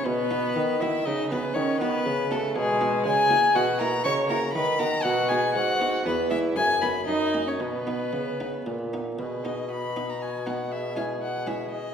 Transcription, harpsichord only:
0.06 B2
0.31 B3 D#4 F#4
0.56 D#3
0.82 B3 D#4 F#4
1.07 C#3
1.32 B3 D#4 F#4
1.56 D#3
1.81 B3 D#4 F#4
2.06 C#3
2.31 B3 D#4 F#4
2.56 B2
2.81 B3 D#4 F#4
3.06 C#3
3.30 A#3 E4 F#4
3.56 B2
3.80 A#3 E4 F#4
4.05 C#3
4.30 A#3 E4 F#4
4.55 D#3
4.79 B3 D#4 F#4
5.05 B2
5.31 B3 D#4 F#4
5.55 G#2
5.81 B3 D#4 F#4
6.06 E2
6.31 G#3 B3 E4
6.56 F#2
6.83 B3 D#4
7.08 F#2
7.34 A#3 C#4
7.60 B2
7.87 B3 D#4
8.13 C#3
8.40 B3 D#4
8.66 A#2
8.93 B3 D#4
9.19 B2
9.45 B3 D#4
9.96 B3 D#4
10.47 B3 D#4
10.96 G#3 C#4 E4
11.47 G#3 C#4 E4

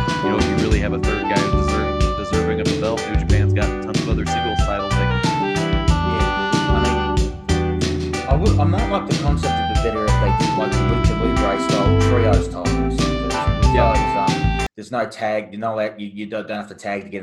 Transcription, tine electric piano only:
0.23 G3 D4 F#4
0.87 G3 D4 F#4
1.19 G3 D4 E4
1.34 G3 D4 F#4
1.52 G3 D4 F#4
2.31 G3 D4 A4
3.28 G3 D4 F#4
5.40 G3 D4 G4
6.04 G3 D4 F#4
6.37 G3 D4 G4
6.51 G3 D4 E4
6.68 G3 D4 F#4
7.48 G3 D4 F#4
8.45 G3 D4 E4
10.56 G3 D4 F#4
11.20 B3 C4 G4
11.52 B3 C4 G4
11.68 B3 C4 G4
11.85 B3 C4 A4
12.65 B3 C4 G4
13.62 B3 C4 G4

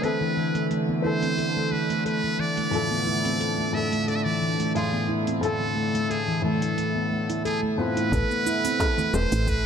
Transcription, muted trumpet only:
0.04 B4
1.05 C5
1.72 B4
2.06 B4
2.40 D5
3.74 E5
4.08 D5
4.16 E5
4.24 D5
4.76 G#4
5.43 A4
6.10 G#4
6.44 A4
7.46 G#4
7.79 B4
9.15 C5
9.49 B4

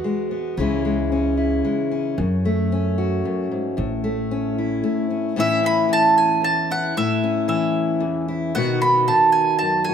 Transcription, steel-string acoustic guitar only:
Already playing: E2 B3 F#4
0.04 G#3
0.31 B3
0.58 C#3 E3 G#3 C#4 E4
0.85 G#3
1.12 C#4
1.37 E4
1.65 G#3
1.91 C#4
2.18 F#2
2.45 A3
2.72 C#4
2.98 F#4
3.25 F#2
3.51 G#2
3.77 A2
4.04 A3
4.31 C#4
4.58 E4
4.84 A3
5.10 C#4
5.36 A2 E3 B3 C#4 E4
5.63 C#4
5.89 E3
6.42 E2
6.70 E4
6.97 A2 E4
7.24 C#4
7.48 E3
8.00 E2
8.28 E4
8.55 B2 D#3 B3 D#4 F#4
8.82 D#4
9.08 D#3
9.61 F#2
9.89 F#4

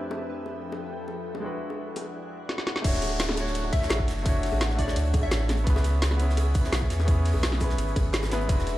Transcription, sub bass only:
2.84 D1
3.90 A1
4.08 F#1
4.52 A1
4.96 D2
5.14 A1
5.67 C#2
6.72 B1
6.90 E2
7.34 B1
7.79 G#1
7.96 G#1
8.49 E1

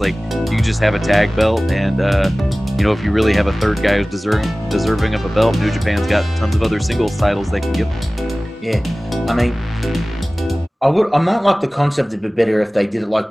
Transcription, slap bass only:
Already playing: A1
1.41 E2
1.69 C2
2.51 C2
3.06 D2
4.32 A1
5.82 E2
6.09 E2
6.64 G1
7.47 D2
8.73 A1
10.22 E2
10.50 E2

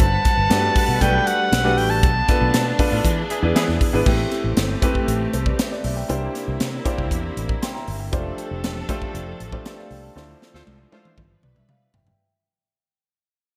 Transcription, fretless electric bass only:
0.00 G1
0.37 G1
0.50 G2
0.88 B2
1.01 B1
1.52 B1
1.78 A1
2.03 B1
2.41 B1
2.54 B2
2.92 A2
3.05 E3
3.43 E2
3.55 E3
3.68 E2
3.93 G#1
4.06 A1
4.44 A1
4.57 G1
5.08 A1
5.34 C2
5.84 B1
6.09 C2
6.48 C2
6.61 C3
6.98 C2
7.11 E2
7.37 A1
7.88 G1
8.13 F1
8.51 F1
8.64 E1
9.15 F1
9.40 A1
9.91 C2
10.16 D2
10.54 D2
10.67 C2
11.18 G1
11.43 B1
11.94 F1

